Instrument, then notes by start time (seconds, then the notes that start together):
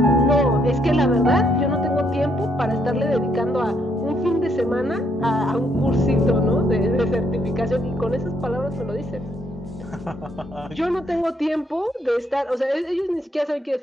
grand piano
0.04 C#2 G#5
0.45 C#3
0.86 B3 F4
1.25 F#2 F#5
1.72 F#3
2.18 C#3
2.64 A3
3.13 F#4
3.62 A3
4.13 F#4
4.66 A3
5.21 C#3
5.74 F#1
5.86 C#2
5.97 F#3
6.09 A3
6.21 C#4
6.32 F#4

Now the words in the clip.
No, es que la verdad yo no tengo tiempo para estarle dedicando a un fin de semana a, un cursito, ¿no? De, certificación. Y con esas palabras me lo dicen. yo no tengo tiempo de estar, o sea, e-, ellos ni siquiera saben quién es